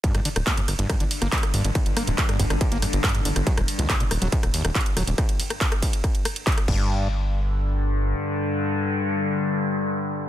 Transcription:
<<
  \new Staff \with { instrumentName = "Synth drone" } { \clef bass \time 4/4 \key c \dorian \tempo 4 = 140 <g, d>1~ | <g, d>1~ | <g, d>1 | r2. r8 <g, d>8~ |
<g, d>1~ | <g, d>1 | }
  \new Staff \with { instrumentName = "Acid bass" } { \clef bass \time 4/4 \key c \dorian g,16 g,16 d16 r16 bes16 fis,16 r16 g,16 r16 d16 r16 bes16 fis,16 r16 g,16 g,16 | d16 r16 bes16 fis,16 r16 g,16 g,16 d16 r16 bes16 fis,16 r16 g,16 g,16 d16 r16 | ges16 cis,16 r16 ees,16 ees,16 bes,16 r16 ges16 cis,16 r16 ees,16 ees,16 bes,16 r16 ges16 cis,16 | r2. r8 g,8~ |
g,8 r2. r8 | r1 | }
  \new Staff \with { instrumentName = "Analog synth bass" } { \clef bass \time 4/4 \key c \dorian r16 g,,16 r16 d,,16 r8 g,,16 g,,16 r16 g,,16 r16 g,,16 r8 g,,16 g,,16 | r16 g,,16 r16 d,,16 r8 g,,16 g,,16 r16 g,,16 r16 g,,16 r8 g,,16 g,,16 | r16 ees,,16 r16 cis,16 r8 ees,,16 ees,,16 r16 ees,,16 r16 ees,,16 r8 ees,,16 ees,,16 | r2. r8 g,,8~ |
g,,2. r4 | r1 | }
  \new DrumStaff \with { instrumentName = "Drums" } \drummode { \time 4/4 <hh bd cymr>16 <hh cymr ss>16 <hho cymr>16 <hh cymr ss>16 <hc hh bd cymr>16 <hh cymr>16 <hho cymr ss>16 <hh cymr>16 <hh bd cymr ss>16 <hh cymr>16 <hho cymr>16 <hh cymr ss>16 <hc hh bd cymr>32 hh32 <hh cymr ss>16 <hho cymr>16 <hh cymr>16 | <hh bd cymr ss>16 <hh cymr>16 <hho cymr ss>16 <hh cymr>16 <hc hh bd cymr>16 <hh cymr ss>16 <hho bd cymr>16 <hh cymr ss>16 <hh bd cymr>16 <hh cymr>16 <hho cymr ss>16 <hh cymr>16 <hc hh bd cymr ss>32 hh32 <hh cymr>16 <hho cymr>16 <hh cymr ss>16 | <hh bd cymr>16 <hh cymr ss>16 <hho cymr>16 <hh cymr>16 <hc hh bd cymr ss>16 <hh cymr>16 <hho cymr ss>16 <hh cymr>16 <hh bd cymr>16 <hh cymr ss>16 <hho cymr>16 <hh cymr ss>16 <hc hh bd cymr>32 hh32 <hh cymr>16 <hho cymr ss>16 <hh cymr>16 | <hh bd cymr ss>16 <hh cymr>16 <hho cymr>16 <hh cymr ss>16 <hc hh bd cymr>16 <hh cymr ss>16 <hho bd cymr>16 <hh cymr>16 <hh bd cymr ss>16 <hh cymr>16 <hho cymr ss>16 <hh cymr>16 <hc hh bd cymr>32 hh32 <hh cymr ss>16 <cymc bd>8 |
r4 r4 r4 r4 | r4 r4 r4 r4 | }
>>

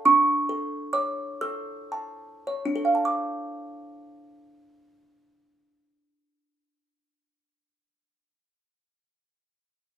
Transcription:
\new Staff \with { instrumentName = "Music box" } { \time 6/8 \key d \minor \tempo 4. = 35 << { cis'''4 d'''8 e'''4. | <d' a' f'' a'' d'''>2.~ | <d' a' f'' a'' d'''>2. | } \\ { d'8 a'8 cis''8 a'8 a''8 cis''8 | r2. | r2. | } >> }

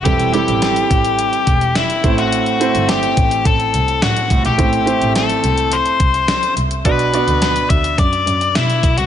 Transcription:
<<
  \new Staff \with { instrumentName = "Lead electric guitar" } { \time 4/4 \key a \dorian \tempo 4 = 106 g'8 g'2~ g'8 e'8. fis'16~ | fis'4 g'4 a'4 fis'8. g'16~ | g'4 a'4 c''4. r8 | b'4. e''8 d''4 e'8. fis'16 | }
  \new Staff \with { instrumentName = "Grand piano" } { \time 4/4 \key a \dorian <g c' e' a'>8 <g c' e' a'>4. r4. <a c' e' c''>8~ | <a c' e' c''>8 <a c' e' c''>4. r2 | <a c' e' c''>8 <a c' e' c''>4. r2 | <b d' fis' d''>8 <b d' fis' d''>4. r2 | }
  \new Staff \with { instrumentName = "Grand piano" } { \clef bass \time 4/4 \key a \dorian e4. r2 a,8~ | a,4 r2 r8 a,8~ | a,4 r2. | b,4. r2 r8 | }
  \new Staff \with { instrumentName = "Double bass" } { \clef bass \time 4/4 \key a \dorian e,,16 r8 a,,8 r16 a,,8. r16 e,,8 r8 a,,8~ | a,,16 r8 g,,8 r16 a,,8 a,,8 c,8 a,16 r16 c,16 ais,,16 | a,,16 r8 a,,8 r16 c,8. r16 c,8 r8 c,8 | b,,16 r8 d,8 r16 d,8 fis,8 fis,8 b,16 r16 b,,16 c,16 | }
  \new DrumStaff \with { instrumentName = "Drums" } \drummode { \time 4/4 <hh bd>16 hh16 hh16 hh16 <hh sn>16 hh16 <hh bd>16 hh16 hh16 hh16 <hh bd>16 hh16 <hh sn>16 hh16 <hh bd>16 hh16 | hh16 hh16 hh16 hh16 <hh sn>16 hh16 <hh bd>16 hh16 <hh bd>16 hh16 hh16 hh16 <hh sn>16 hh16 <hh bd>16 hh16 | <hh bd>16 hh16 hh16 hh16 <hh sn>16 hh16 hh16 hh16 hh16 hh16 <hh bd>16 hh16 <hh sn>16 hh16 hh16 hh16 | <hh bd>16 hh16 hh16 hh16 <hh sn>16 hh16 <hh bd>16 hh16 <hh bd>16 hh16 hh16 hh16 <hh sn>16 hh16 <hh bd>16 hh16 | }
>>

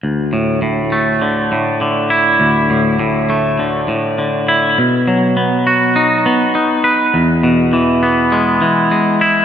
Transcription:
\new Staff \with { instrumentName = "Clean electric guitar" } { \clef bass \time 4/4 \key d \lydian \tempo 4 = 101 d,8 a,8 a,8 a8 d8 a,8 d8 e'8 | d,8 a,8 a,8 a8 d8 a,8 d8 e'8 | b,8 fis8 b8 fis'8 dis'8 b8 dis'8 b'8 | e,8 b,8 e8 b8 gis8 e8 gis8 e'8 | }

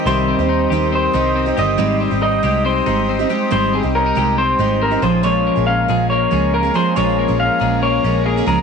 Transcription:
<<
  \new Staff \with { instrumentName = "Analog synth pad" } { \time 4/4 \key aes \major \tempo 4 = 139 << { <c'' ees'''>1~ | <c'' ees'''>1~ | <c'' ees'''>2.~ <c'' ees'''>8 <bes' bes''>8~ | <bes' bes''>1~ |
<bes' bes''>1 | } \\ { <ees'' g''>1 | ees''1~ | ees''2.~ ees''8 <f'' aes''>8~ | <f'' aes''>1~ |
<f'' aes''>1 | } >> }
  \new Staff \with { instrumentName = "Clean electric guitar" } { \time 4/4 \key aes \major c''2 c''4. ees''8~ | ees''8 r8 ees''4 c''2 | c''8 aes'8 bes'4 c''4 bes'8 c''8 | des''4 f''4 des''4 bes'8 c''8 |
des''4 f''4 des''4 aes'8 bes'8 | }
  \new Staff \with { instrumentName = "Steel-string acoustic guitar" } { \time 4/4 \key aes \major <c ees c' ees' g'>8. <c' ees' g'>8. <ees c' ees' g'>4 <ees c' ees' g'>8. <c' ees' g'>16 <ees c' ees' g'>8 | <aes c' ees' g'>8. <c' ees' g'>8. <aes c' ees' g'>4 <aes c' ees' g'>8. <c' ees' g'>16 <aes c' ees' g'>8 | <aes c' ees' g'>8. <c' ees' g'>8. <aes c' ees' g'>4 <aes c' ees' g'>8. <c' ees' g'>16 <f aes des' aes'>8 | <bes, f aes des' aes'>8. <aes des' aes'>8. <f aes des' aes'>4 <f aes des' aes'>8. <aes des' aes'>16 <f aes des' aes'>8 |
<bes, f aes des' aes'>8. <aes des' aes'>8. <f aes des' aes'>4 <f aes des' aes'>8. <aes des' aes'>16 <f aes des' aes'>8 | }
  \new Staff \with { instrumentName = "Clean electric guitar" } { \time 4/4 \key aes \major <g c' ees' g'>8 c'8 ees'8 g'8 c'8 ees'8 c'8 g'8 | g8 c'8 ees'8 g'8 c'8 ees'8 c'8 g'8 | g8 c'8 des'16 ees'16 g'8 c'8 ees'8 c'8 f8 | f8 bes8 des'8 aes'8 bes8 des'8 bes8 aes'8 |
f8 bes8 des'8 aes'8 bes8 des'8 bes8 aes'8 | }
  \new Staff \with { instrumentName = "Picked electric bass" } { \clef bass \time 4/4 \key aes \major c,8. ees,8. ees,4 c,4 g,,8 | aes,,8. aes,,8. c,4 aes,,4 r8 | aes,,8. c,8. c,4 aes,,4 bes,,8~ | bes,,8. bes,,8. bes,,4 des,4 r8 |
bes,,8. bes,,8 r16 bes,,4 bes,,4 des,8 | }
>>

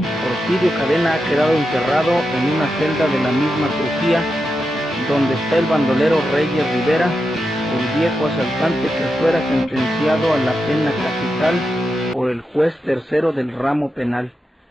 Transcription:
\new Staff \with { instrumentName = "Overdriven electric guitar" } { \clef bass \time 4/4 \key a \lydian \tempo 4 = 198 <a, e a>8 <a, e a>8 <a, e a>8 <a, e a>8 <a, e a>8 <a, e a>8 <a, e a>8 <b, fis b>8 | <b, fis b>8 <b, fis b>8 <b, fis b>8 <b, fis b>8 <b, fis b>8 <b, fis b>8 <b, fis b>8 <b, fis b>8 | <g, d g>8 <g, d g>8 <g, d g>8 <g, d g>8 <g, d g>8 <g, d g>8 <g, d g>8 <g, d g>8 | <d a d'>8 <d a d'>8 <d a d'>8 <d a d'>8 <d a d'>8 <d a d'>8 <d a d'>8 <d a d'>8 |
<a, e a>4. <a, e a>2~ <a, e a>8 | <b, fis b>4. <b, fis b>2~ <b, fis b>8 | <a, e a>4. <a, e a>2 <c g c'>8~ | <c g c'>4 <c g c'>2~ <c g c'>8 r8 |
<a, e a>4. <a, e a>2~ <a, e a>8 | <b, fis b>4. <b, fis b>2~ <b, fis b>8 | }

